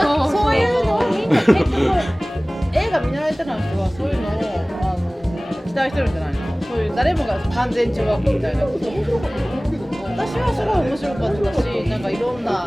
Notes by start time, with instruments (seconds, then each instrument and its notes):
0.01 tenor saxophone D#4, clean electric guitar G4 A4 F5, muted fingered electric bass stroke, snare
0.16 fingered electric bass F2, closed hi-hat
0.28 tine electric piano G3 A3 D#4, tenor saxophone D#4, closed hi-hat
0.43 fingered electric bass D#2, kick, closed hi-hat
0.56 fingered electric bass F2, tine electric piano A3 D#4, closed hi-hat
0.70 tine electric piano F3, closed hi-hat
0.82 fingered electric bass F3, tine electric piano G3 A3 D#4, tenor saxophone F4, kick, closed hi-hat
0.97 clean electric guitar G4 A4 D#5, closed hi-hat
1.11 snare
1.24 fingered electric bass F3, tine electric piano G3 A3 D#4, closed hi-hat
1.38 tine electric piano F3, closed hi-hat
1.51 fingered electric bass E2, tine electric piano G3 A3 D#4, clean electric guitar G4 A4 D#5, closed hi-hat
1.65 fingered electric bass D#2, tine electric piano D#3, kick, closed hi-hat
1.80 tine electric piano G#3 C#4, closed hi-hat
1.92 tine electric piano F3 G#3 C#4, clean electric guitar F4 G#4 C#5, kick, closed hi-hat
2.07 fingered electric bass F2, tenor saxophone D#4, closed hi-hat
2.20 clean electric guitar F4 G#4 C#5, tenor saxophone F4, muted fingered electric bass stroke, snare
2.35 fingered electric bass D#2, closed hi-hat
2.47 tine electric piano F3 G#3 C#4, tenor saxophone F4, closed hi-hat
2.62 fingered electric bass F2, kick, closed hi-hat
2.75 fingered electric bass D#2, tine electric piano G#3 C#4, clean electric guitar F4 G#4 C#5, kick, closed hi-hat
2.88 tine electric piano D#3, clean electric guitar F4 G#4 C#5, closed hi-hat
3.03 fingered electric bass D#3, tine electric piano F3 G#3 C#4, tenor saxophone D#4, kick, closed hi-hat
3.17 closed hi-hat
3.30 snare
3.44 tine electric piano F3 G#3 C#4, closed hi-hat
3.57 fingered electric bass G#2, tine electric piano D#3, clean electric guitar F4 G#4 C#5, closed hi-hat
3.73 fingered electric bass F#2, tine electric piano F3 G#3 C#4, snare, closed hi-hat
3.86 fingered electric bass F2, tine electric piano F3, kick, closed hi-hat
4.00 tine electric piano A3 D#4, closed hi-hat
4.11 tine electric piano G3 A3 D#4, clean electric guitar G4 A4 D#5, kick, closed hi-hat
4.27 fingered electric bass D#2, closed hi-hat
4.40 clean electric guitar G4 A4 F5, snare
4.55 fingered electric bass F2, closed hi-hat
4.69 tine electric piano G3 A3 D#4, closed hi-hat
4.82 fingered electric bass D#2, kick, closed hi-hat
4.96 fingered electric bass F2, tine electric piano A3 D#4, closed hi-hat
5.10 tine electric piano F3, closed hi-hat
5.23 fingered electric bass F3, tine electric piano G3 A3 D#4, kick, closed hi-hat
5.37 clean electric guitar G4 A4 D#5, closed hi-hat
5.51 snare
5.65 fingered electric bass F3, tine electric piano G3 A3 D#4, closed hi-hat
5.79 tine electric piano F3, closed hi-hat
5.92 fingered electric bass E2, tine electric piano G3 A3 D#4, clean electric guitar G4 A4 D#5, closed hi-hat
6.06 fingered electric bass D#2, tine electric piano D#3, kick, closed hi-hat
6.20 tine electric piano G#3 C#4, closed hi-hat
6.33 tine electric piano F3 G#3 C#4, clean electric guitar F4 G#4 C#5, kick, closed hi-hat
6.47 fingered electric bass F2, closed hi-hat
6.61 clean electric guitar F4 G#4 C#5, muted fingered electric bass stroke, snare
6.75 fingered electric bass D#2, closed hi-hat
6.89 tine electric piano F3 G#3 C#4, open hi-hat
7.02 fingered electric bass F2, kick, closed hi-hat
7.16 tine electric piano G#3 C#4, clean electric guitar F4 G#4 C#5, kick, closed hi-hat
7.30 fingered electric bass D#2, tine electric piano D#3, clean electric guitar F4 G#4 C#5, closed hi-hat
7.44 fingered electric bass F2, tine electric piano F3 G#3 C#4, kick, closed hi-hat
7.57 fingered electric bass A#1, closed hi-hat
7.71 snare
7.85 fingered electric bass C#2, tine electric piano F3 G#3 C#4, closed hi-hat
7.98 fingered electric bass C2, tine electric piano D#3, clean electric guitar F4 G#4 C#5, closed hi-hat
8.12 fingered electric bass B1, tine electric piano F3 G#3 C#4, snare, closed hi-hat
8.26 fingered electric bass A#1, tine electric piano A#2, string machine F3 G#3 C4 D4, kick, closed hi-hat
8.40 closed hi-hat
8.53 fingered electric bass A#1, tine electric piano D3 G#3 C4, kick, closed hi-hat
8.67 tine electric piano G#3 C4, closed hi-hat
8.81 tine electric piano G#3 C4, muted fingered electric bass stroke, snare
8.95 fingered electric bass D2, tine electric piano A#2, closed hi-hat
9.09 tine electric piano G#3 C4, closed hi-hat
9.23 clean electric guitar G#4 C5 F5, kick, closed hi-hat
9.36 fingered electric bass A#1, clean electric guitar G#4 C5 D5, closed hi-hat
9.51 tine electric piano D3 G#3 C4, closed hi-hat
9.64 tine electric piano A#2, fingered electric bass A#2, kick, closed hi-hat
9.78 tine electric piano D3 G#3 C4, closed hi-hat
9.91 tenor saxophone F4, snare
10.05 tine electric piano A#2, fingered electric bass A#2, clean electric guitar G#4 C5 F5, closed hi-hat
10.20 tine electric piano D3 G#3 C4, tenor saxophone F4, closed hi-hat
10.33 fingered electric bass B1, clean electric guitar G#4 C5 D5, snare, closed hi-hat
10.47 fingered electric bass A#1, tine electric piano A#2, kick, closed hi-hat
10.61 closed hi-hat
10.74 fingered electric bass A#1, tine electric piano D3 G#3 C4, kick, closed hi-hat
10.88 tine electric piano G#3 C4, closed hi-hat
11.02 tine electric piano G#3 C4, muted fingered electric bass stroke, snare
11.16 fingered electric bass D2, tine electric piano A#2, closed hi-hat
11.30 tine electric piano G#3 C4, closed hi-hat
11.44 clean electric guitar G#4 C5 D5, kick, closed hi-hat
11.57 fingered electric bass A#1, clean electric guitar G#4 C5 F5, kick, closed hi-hat
11.72 tine electric piano D3 G#3 C4, closed hi-hat
11.86 tine electric piano A#2, fingered electric bass A#2, kick, closed hi-hat
11.99 tine electric piano D3 G#3 C4, closed hi-hat
12.13 tine electric piano G#3 C4, tenor saxophone F4, snare
12.27 tine electric piano A#2, closed hi-hat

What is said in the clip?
そうそういうのをみんな結局映画見られてない人はそういうのをあの期待してるんじゃないの？そういう誰もが完全中学校みたいな。こと私はすごい面白かったしなんかいろんな。